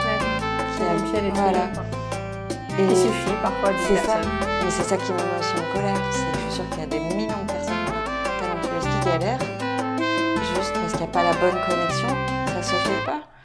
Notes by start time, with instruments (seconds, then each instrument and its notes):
Already playing: upright bass C2, trumpet D5
0.01 cuban tres C4, maracas
0.20 upright bass A1, cuban tres G3, trumpet C5, high bongo, low bongo, maracas
0.39 cuban tres C4, trumpet A4, maracas
0.59 high bongo, maracas
0.77 cuban tres E4, trumpet A4, high bongo, maracas
0.97 high bongo, maracas
1.15 upright bass E1, cuban tres A3, high bongo, maracas
1.35 cuban tres D4, high bongo, maracas
1.54 cuban tres A3, high bongo, maracas
1.73 upright bass A1, maracas
1.92 cuban tres C4, low bongo, maracas
2.12 cuban tres G3, high bongo, maracas
2.32 maracas
2.50 cuban tres C4, high bongo, maracas
2.69 upright bass C2, trumpet D#4, cuban tres G4, maracas
2.88 trumpet E4, high bongo, maracas
3.08 cuban tres C4, trumpet F4, maracas
3.26 upright bass A1, cuban tres G3, trumpet A4, high bongo, low bongo, maracas
3.46 cuban tres C4, trumpet B4, maracas
3.66 trumpet C5, high bongo, maracas
3.84 cuban tres E4, trumpet B4, high bongo, maracas
4.04 high bongo, maracas
4.08 trumpet A4
4.23 upright bass E1, cuban tres A3, trumpet G4, high bongo, maracas
4.41 cuban tres D4, high bongo, maracas
4.46 trumpet A4
4.60 cuban tres A3, trumpet G4, high bongo, maracas
4.80 upright bass A1, trumpet A4, high bongo, low bongo, maracas
4.97 cuban tres C4, trumpet B4, maracas
5.11 trumpet A4
5.18 cuban tres G3, high bongo, maracas
5.23 trumpet G4
5.38 trumpet A4, maracas
5.57 cuban tres C4, high bongo, maracas
5.61 trumpet B4
5.75 upright bass C2, cuban tres G4, trumpet B4, maracas
5.95 high bongo, maracas
6.14 cuban tres C4, maracas
6.33 upright bass A1, cuban tres G3, high bongo, low bongo, maracas
6.53 cuban tres C4, maracas
6.72 high bongo, maracas
6.91 cuban tres E4, high bongo, maracas
7.10 high bongo, maracas
7.28 upright bass E1, cuban tres A3, high bongo, maracas
7.48 cuban tres D4, high bongo, maracas
7.67 cuban tres A3, trumpet F4, high bongo, maracas
7.86 upright bass A1, trumpet A4, high bongo, low bongo, maracas
8.06 cuban tres C4, trumpet D5, maracas
8.25 cuban tres G3, trumpet C5, high bongo, maracas
8.41 trumpet A4, maracas
8.54 trumpet E4
8.63 cuban tres C4, trumpet C4, high bongo, maracas
8.82 upright bass C2, trumpet D4, cuban tres G4, maracas
9.02 trumpet E4, high bongo, maracas
9.21 cuban tres C4, maracas
9.39 upright bass A1, cuban tres G3, high bongo, low bongo, maracas
9.59 cuban tres C4, trumpet B4, maracas
9.78 trumpet A4, high bongo, maracas
9.98 cuban tres E4, trumpet C5, high bongo, maracas
10.17 high bongo, maracas
10.35 upright bass E1, cuban tres A3, trumpet B4, high bongo, maracas
10.55 cuban tres D4, high bongo, maracas
10.59 trumpet A4
10.74 cuban tres A3, high bongo, maracas
10.93 upright bass A1, high bongo, low bongo, maracas
11.13 cuban tres C4, trumpet D5, maracas
11.32 cuban tres G3, trumpet C5, high bongo, maracas
11.52 trumpet E5, maracas
11.70 cuban tres C4, high bongo, maracas
11.89 upright bass C2, cuban tres G4, trumpet D5, maracas
12.08 trumpet C5, high bongo, maracas
12.28 cuban tres C4, maracas
12.46 upright bass A1, cuban tres G3, high bongo, low bongo, maracas
12.66 cuban tres C4, trumpet D5, maracas
12.84 upright bass A1, cuban tres A3 C4 E4, high bongo, maracas
12.89 trumpet C5
13.06 trumpet E5